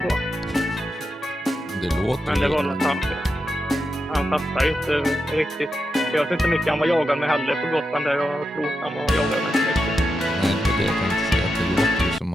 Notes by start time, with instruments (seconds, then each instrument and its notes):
Already playing: clean electric guitar G#4 A4
0.09 fingered electric bass A1, clean electric guitar A2 B4, kick, closed hi-hat
0.33 clean electric guitar C#4, closed hi-hat
0.54 clean electric guitar A4, snare, closed hi-hat
0.77 clean electric guitar A3 G#4 B4, closed hi-hat
1.01 clean electric guitar C#4, snare, closed hi-hat
1.22 clean electric guitar G#4 C#5, closed hi-hat
1.45 clean electric guitar E3 C#4, snare, closed hi-hat
1.69 clean electric guitar G#4, snare, closed hi-hat
1.89 fingered electric bass A1, clean electric guitar D#3 C#5, kick, snare, closed hi-hat
2.12 clean electric guitar E3 A4, closed hi-hat
2.34 fingered electric bass F#1, clean electric guitar F#3 B4, kick, closed hi-hat
2.58 fingered electric bass F#2, clean electric guitar E4, closed hi-hat
2.80 clean electric guitar A4, snare, closed hi-hat
3.02 fingered electric bass F#1, clean electric guitar A3 G#4 B4, kick, closed hi-hat
3.25 fingered electric bass F#1, clean electric guitar E4, kick, closed hi-hat
3.47 fingered electric bass F#1, clean electric guitar G#4 C#5, closed hi-hat
3.70 clean electric guitar C#3 E4, snare, closed hi-hat
3.93 clean electric guitar G#4, closed hi-hat
4.15 fingered electric bass F#2, clean electric guitar F#3 C#5, kick, closed hi-hat
4.38 fingered electric bass F#1, clean electric guitar E4 A4, snare, closed hi-hat
4.60 fingered electric bass E1, clean electric guitar E3 B4, kick, closed hi-hat
4.82 clean electric guitar D#4, closed hi-hat
5.05 clean electric guitar A4, snare, closed hi-hat
5.27 clean electric guitar G#3 G#4 B4, closed hi-hat
5.50 clean electric guitar D#4, closed hi-hat
5.72 clean electric guitar G#4 C#5, closed hi-hat
5.94 clean electric guitar B2 D#4 B4, snare, closed hi-hat
6.17 clean electric guitar G#4, closed hi-hat
6.39 fingered electric bass A1, clean electric guitar E3 D#5, kick, closed hi-hat
6.61 clean electric guitar D#4 B4, closed hi-hat
6.84 clean electric guitar B2 B4
7.08 clean electric guitar D#4
7.28 clean electric guitar A4
7.50 clean electric guitar B3 G#4 B4
7.75 clean electric guitar D#4
7.96 clean electric guitar G#4 C#5
8.19 clean electric guitar F#3 D#4
8.42 clean electric guitar G#4
8.63 clean electric guitar C#3 C#5
8.86 clean electric guitar B2 A4
9.08 fingered electric bass A1, overdriven electric guitar A2 E3 A3 C#4 E4, clean electric guitar A2 C#5, kick, crash
9.29 overdriven electric guitar A3 C#4 E4, clean electric guitar C#5, ride
9.52 overdriven electric guitar E3 A3 C#4 E4, clean electric guitar G#4 A4, snare, ride
9.76 fingered electric bass A1, clean electric guitar A3 C#4 C#5, kick, snare, ride
9.98 fingered electric bass E2, clean electric guitar C#5, kick, ride
10.19 clean electric guitar E3 B4, overdriven electric guitar A3 C#4 E4, ride
10.41 overdriven electric guitar A2 E3 A3 C#4 E4, snare, ride
10.63 fingered electric bass A1, overdriven electric guitar A3 C#4 E4, clean electric guitar G#4 C#5, kick, snare, ride
10.85 overdriven electric guitar A2 E3 A3 C#4 E4, clean electric guitar A2 G#4, ride
11.07 overdriven electric guitar A3 C#4 E4, clean electric guitar A4 C#5, ride
11.30 fingered electric bass A1, overdriven electric guitar A2 E3 A3 C#4 E4, clean electric guitar A2 C#5, kick, ride
11.52 fingered electric bass A1, overdriven electric guitar A3 C#4 E4, clean electric guitar C#5, ride
11.75 overdriven electric guitar E3 A3 C#4 E4, clean electric guitar G#4 A4, snare, ride
11.99 fingered electric bass E2, clean electric guitar A3 C#4 C#5, kick, ride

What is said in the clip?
på. Det låter Men det var något att han, han fattar ju inte riktigt. Jag vet inte mycket han var jagad med heller på Gotland där jag tror inte han var jagad med så mycket. Nej, det var det jag tänkte säga. Att det låter ju som